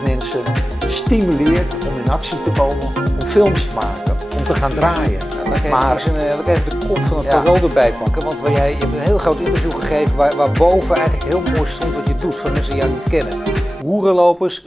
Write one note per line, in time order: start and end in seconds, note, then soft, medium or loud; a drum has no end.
0.00 0.42 C#3 medium
0.00 1.05 A#3 medium
0.00 0.42 C4 medium
0.00 0.42 G#4 loud
0.00 5.08 G#4 medium
0.00 1.05 C5 medium
0.00 1.05 G#5 medium
0.00 5.08 G#6 medium
0.06 kick loud
0.06 closed hi-hat medium
0.06 shaker soft
0.21 0.28 F4 loud
0.21 closed hi-hat medium
0.31 0.41 F4 medium
0.31 closed hi-hat medium
0.31 open hi-hat loud
0.31 shaker medium
0.46 0.53 A#2 medium
0.46 0.79 C#3 medium
0.46 0.79 C4 medium
0.46 0.79 G#4 medium
0.46 closed hi-hat soft
0.46 shaker soft
0.56 kick loud
0.56 snare loud
0.56 clap loud
0.56 closed hi-hat medium
0.56 shaker soft
0.71 0.78 C#2 medium
0.71 closed hi-hat medium
0.71 shaker soft
0.81 0.92 A#1 medium
0.81 1.42 C3 medium
0.81 1.42 A#3 medium
0.81 0.91 F4 loud
0.81 1.43 G4 medium
0.81 closed hi-hat medium
0.81 open hi-hat loud
0.81 shaker medium
0.96 shaker soft
1.06 1.39 G#1 loud
1.06 7.03 G#3 medium
1.06 3.04 C4 medium
1.06 1.16 F4 medium
1.06 3.05 A#4 medium
1.06 3.04 A#5 medium
1.06 kick loud
1.06 closed hi-hat medium
1.06 shaker soft
1.21 1.28 G#4 medium
1.21 snare soft
1.21 closed hi-hat medium
1.21 shaker soft
1.31 snare soft
1.31 closed hi-hat medium
1.31 open hi-hat loud
1.31 shaker medium
1.46 1.53 G#1 medium
1.46 2.92 C3 medium
1.46 2.92 A#3 medium
1.46 2.93 G4 loud
1.46 closed hi-hat soft
1.46 shaker soft
1.56 kick loud
1.56 snare loud
1.56 clap loud
1.56 closed hi-hat medium
1.56 shaker soft
1.71 1.78 F4 loud
1.71 closed hi-hat medium
1.71 shaker soft
1.81 1.92 D#1 medium
1.81 1.91 F4 medium
1.81 closed hi-hat medium
1.81 open hi-hat loud
1.81 shaker medium
1.96 shaker soft
2.06 kick loud
2.06 closed hi-hat medium
2.06 shaker soft
2.21 closed hi-hat medium
2.31 2.41 F4 loud
2.31 closed hi-hat medium
2.31 open hi-hat loud
2.31 shaker medium
2.46 2.53 G#2 medium
2.46 closed hi-hat soft
2.46 shaker soft
2.56 2.66 F4 medium
2.56 kick loud
2.56 snare loud
2.56 clap loud
2.56 closed hi-hat medium
2.56 shaker soft
2.71 2.78 C2 medium
2.71 2.78 G#4 medium
2.71 closed hi-hat medium
2.71 shaker soft
2.81 2.92 G#1 loud
2.81 closed hi-hat medium
2.81 open hi-hat loud
2.81 shaker medium
2.96 3.42 C#3 loud
2.96 3.42 C4 medium
2.96 3.42 F4 loud
2.96 shaker soft
3.06 3.39 C#2 loud
3.06 5.04 C5 medium
3.06 5.04 F5 loud
3.06 kick loud
3.06 closed hi-hat medium
3.06 shaker soft
3.21 3.28 F4 loud
3.21 snare soft
3.21 closed hi-hat medium
3.21 shaker soft
3.31 3.41 F4 medium
3.31 closed hi-hat medium
3.31 open hi-hat loud
3.31 shaker medium
3.46 3.53 C#2 medium
3.46 4.42 C#3 loud
3.46 4.42 C4 medium
3.46 4.42 F4 loud
3.46 closed hi-hat soft
3.46 shaker soft
3.56 kick loud
3.56 snare loud
3.56 clap loud
3.56 closed hi-hat medium
3.56 shaker soft
3.71 snare soft
3.71 closed hi-hat medium
3.71 shaker soft
3.81 3.92 G#1 medium
3.81 3.91 F4 loud
3.81 snare medium
3.81 clap soft
3.81 closed hi-hat medium
3.81 open hi-hat loud
3.81 shaker medium
3.96 snare soft
3.96 closed hi-hat soft
3.96 shaker soft
4.06 4.17 G#1 loud
4.06 4.16 F4 medium
4.06 kick loud
4.06 snare soft
4.06 closed hi-hat medium
4.06 reverse cymbal medium
4.06 shaker soft
4.21 4.28 G#4 medium
4.21 closed hi-hat medium
4.21 shaker soft
4.31 4.70 C#2 loud
4.31 snare medium
4.31 closed hi-hat medium
4.31 open hi-hat loud
4.31 shaker medium
4.39 snare medium
4.39 closed hi-hat medium
4.46 4.50 G#4 loud
4.46 snare medium
4.46 closed hi-hat medium
4.46 closed hi-hat soft
4.46 shaker soft
4.51 snare medium
4.51 closed hi-hat medium
4.56 4.66 F5 medium
4.56 kick loud
4.56 snare loud
4.56 clap loud
4.56 closed hi-hat medium
4.56 shaker soft
4.71 4.78 G#1 medium
4.71 4.81 D#4 medium
4.71 closed hi-hat medium
4.71 shaker soft
4.81 4.92 C#2 medium
4.81 5.42 D#3 loud
4.81 5.42 G#3 medium
4.81 5.42 G4 loud
4.81 4.91 C5 loud
4.81 closed hi-hat medium
4.81 open hi-hat loud
4.81 shaker medium
4.96 5.03 G#1 medium
4.96 5.00 D#4 loud
4.96 shaker soft
5.06 5.39 F1 loud
5.06 7.04 F4 medium
5.06 7.04 D#5 medium
5.06 7.04 G5 medium
5.06 13.08 C6 medium
5.06 13.08 C7 medium
5.06 kick loud
5.06 closed hi-hat medium
5.06 shaker soft
5.21 5.28 F4 loud
5.21 snare soft
5.21 closed hi-hat medium
5.21 shaker soft
5.31 5.41 F4 medium
5.31 snare soft
5.31 closed hi-hat medium
5.31 open hi-hat loud
5.31 shaker medium
5.46 5.53 F1 medium
5.46 6.92 D#3 medium
5.46 6.92 G#3 medium
5.46 6.92 G4 loud
5.46 closed hi-hat soft
5.46 shaker soft
5.56 kick loud
5.56 snare loud
5.56 clap loud
5.56 closed hi-hat medium
5.56 shaker soft
5.71 closed hi-hat medium
5.71 shaker soft
5.81 5.92 C2 medium
5.81 5.91 F4 loud
5.81 closed hi-hat medium
5.81 open hi-hat loud
5.81 shaker medium
5.96 shaker soft
6.06 6.16 F4 medium
6.06 kick loud
6.06 closed hi-hat medium
6.06 shaker soft
6.21 6.28 G#4 medium
6.21 closed hi-hat medium
6.31 closed hi-hat medium
6.31 open hi-hat loud
6.31 shaker medium
6.46 6.53 F2 medium
6.46 closed hi-hat soft
6.46 shaker soft
6.56 kick loud
6.56 snare loud
6.56 clap loud
6.56 closed hi-hat medium
6.56 shaker soft
6.71 6.78 G#1 medium
6.71 6.78 F4 loud
6.71 closed hi-hat medium
6.71 shaker soft
6.81 6.92 F1 loud
6.81 6.91 F4 medium
6.81 closed hi-hat medium
6.81 open hi-hat loud
6.81 shaker medium
6.96 7.42 C#3 loud
6.96 7.42 C4 medium
6.96 7.42 G#4 loud
6.96 shaker soft
7.06 7.39 A#1 loud
7.06 9.04 A#3 medium
7.06 9.04 C5 medium
7.06 9.05 G#5 loud
7.06 kick loud
7.06 closed hi-hat medium
7.06 closed hi-hat loud
7.06 shaker soft
7.21 snare soft
7.21 closed hi-hat medium
7.21 shaker soft
7.31 7.41 F4 loud
7.31 closed hi-hat medium
7.31 open hi-hat loud
7.31 shaker medium
7.46 7.53 A#1 medium
7.46 8.42 C#3 medium
7.46 8.42 C4 medium
7.46 8.43 G#4 loud
7.46 closed hi-hat soft
7.46 shaker soft
7.56 7.66 F4 medium
7.56 kick loud
7.56 snare loud
7.56 clap loud
7.56 closed hi-hat medium
7.56 shaker soft
7.71 7.78 G#4 medium
7.71 snare soft
7.71 closed hi-hat medium
7.71 shaker soft
7.81 7.92 F1 medium
7.81 snare medium
7.81 clap soft
7.81 closed hi-hat medium
7.81 open hi-hat loud
7.81 shaker medium
7.96 snare soft
7.96 shaker soft
8.06 kick loud
8.06 closed hi-hat medium
8.06 shaker soft
8.21 8.28 F4 loud
8.21 closed hi-hat medium
8.31 8.41 F4 medium
8.31 closed hi-hat medium
8.31 open hi-hat loud
8.31 shaker medium
8.46 8.53 A#2 medium
8.46 8.79 C#3 medium
8.46 8.79 C4 medium
8.46 8.79 G#4 medium
8.46 closed hi-hat soft
8.46 shaker soft
8.56 kick loud
8.56 snare loud
8.56 clap loud
8.56 closed hi-hat medium
8.56 shaker soft
8.71 8.78 C#2 medium
8.71 closed hi-hat medium
8.71 shaker soft
8.81 8.92 A#1 loud
8.81 9.42 C3 medium
8.81 9.42 A#3 medium
8.81 8.91 F4 loud
8.81 9.43 G4 medium
8.81 closed hi-hat medium
8.81 open hi-hat loud
8.81 shaker medium
8.96 shaker soft
9.06 9.39 G#1 loud
9.06 11.04 G#3 medium
9.06 11.05 C4 medium
9.06 9.16 F4 medium
9.06 11.04 A#4 medium
9.06 11.04 G5 medium
9.06 kick loud
9.06 closed hi-hat medium
9.06 shaker soft
9.21 9.28 G#4 medium
9.21 snare soft
9.21 closed hi-hat medium
9.21 shaker soft
9.32 snare soft
9.32 closed hi-hat medium
9.32 open hi-hat loud
9.32 shaker medium
9.46 9.53 G#1 medium
9.46 10.92 C3 medium
9.46 10.92 A#3 medium
9.46 10.93 G4 loud
9.46 closed hi-hat soft
9.46 shaker soft
9.56 kick loud
9.56 snare loud
9.56 clap loud
9.56 closed hi-hat medium
9.56 shaker soft
9.71 9.78 F4 loud
9.71 closed hi-hat medium
9.71 shaker soft
9.81 9.92 D#1 medium
9.81 9.91 F4 medium
9.81 closed hi-hat medium
9.81 open hi-hat loud
9.81 shaker medium
9.96 shaker soft
10.06 kick loud
10.06 closed hi-hat medium
10.06 shaker soft
10.21 closed hi-hat medium
10.31 10.41 F4 loud
10.31 closed hi-hat medium
10.31 open hi-hat loud
10.31 shaker medium
10.46 10.53 G#2 medium
10.46 closed hi-hat soft
10.46 shaker soft
10.56 10.66 F4 medium
10.56 kick loud
10.56 snare loud
10.56 clap loud
10.56 closed hi-hat medium
10.56 shaker soft
10.71 10.78 C2 medium
10.71 10.78 G#4 medium
10.71 closed hi-hat medium
10.71 shaker soft
10.81 10.92 G#1 loud
10.81 closed hi-hat medium
10.81 open hi-hat loud
10.81 shaker medium
10.96 11.42 C#3 loud
10.96 11.42 C4 medium
10.96 11.42 F4 loud
10.96 shaker soft
11.06 11.39 C#2 loud
11.06 13.82 G#3 medium
11.06 13.04 C5 medium
11.06 13.04 F5 medium
11.06 kick loud
11.06 closed hi-hat medium
11.06 shaker soft
11.21 11.28 F4 loud
11.21 snare soft
11.21 closed hi-hat medium
11.21 shaker soft
11.32 11.42 F4 medium
11.32 closed hi-hat medium
11.32 open hi-hat loud
11.32 shaker medium
11.46 11.53 C#2 medium
11.46 12.42 C#3 loud
11.46 12.42 C4 medium
11.46 12.43 F4 loud
11.46 closed hi-hat soft
11.46 shaker soft
11.56 kick loud
11.56 snare loud
11.56 clap loud
11.56 closed hi-hat medium
11.56 shaker soft
11.71 snare soft
11.71 closed hi-hat medium
11.71 shaker soft
11.81 11.92 G#1 medium
11.81 11.91 F4 loud
11.81 snare medium
11.81 clap soft
11.81 closed hi-hat medium
11.81 open hi-hat loud
11.81 shaker medium
11.96 snare soft
11.96 closed hi-hat soft
11.96 shaker soft
12.06 12.17 F4 medium
12.06 kick loud
12.06 closed hi-hat medium
12.06 shaker soft
12.21 12.28 G#4 medium
12.21 closed hi-hat soft
12.32 closed hi-hat medium
12.32 open hi-hat loud
12.32 shaker medium
12.46 12.53 G#1 medium
12.46 12.79 C#3 medium
12.46 12.79 C4 medium
12.46 12.79 F4 medium
12.46 closed hi-hat soft
12.46 shaker soft
12.56 kick loud
12.56 snare loud
12.56 clap loud
12.56 closed hi-hat medium
12.56 shaker soft
12.71 12.78 F2 medium
12.71 12.78 F4 loud
12.71 closed hi-hat medium
12.71 shaker soft
12.81 12.92 C#2 loud
12.81 13.42 D#3 medium
12.81 13.43 G#3 medium
12.81 12.91 F4 medium
12.81 13.43 G4 medium
12.81 closed hi-hat medium
12.81 open hi-hat loud
12.81 shaker medium
12.96 shaker soft
13.06 13.39 F1 loud
13.06 13.82 F4 medium
13.06 13.82 D#5 medium
13.06 13.82 G5 medium
13.06 13.82 D#6 medium
13.06 13.82 D#7 medium
13.06 kick loud
13.06 closed hi-hat medium
13.06 shaker soft
13.21 13.28 F4 loud
13.21 snare soft
13.21 closed hi-hat medium
13.21 shaker soft
13.31 13.41 F4 medium
13.31 snare soft
13.31 closed hi-hat medium
13.31 open hi-hat loud
13.31 shaker medium
13.46 13.53 F1 medium
13.46 13.82 D#3 medium
13.46 13.82 G#3 medium
13.46 13.82 G4 loud
13.46 closed hi-hat soft
13.46 shaker soft
13.56 kick loud
13.56 snare loud
13.56 clap loud
13.56 closed hi-hat medium
13.56 shaker soft
13.71 closed hi-hat medium
13.71 shaker soft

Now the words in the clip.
mensen stimuleert om in actie te komen, om films te maken, om te gaan draaien. Nou, laat, ik maar, even, een, laat ik even de kop van het ja. parool erbij pakken. Want waar jij, je hebt een heel groot interview gegeven waar, waar boven eigenlijk heel mooi stond wat je doet, voor mensen die jou niet kennen. Hoerenlopers,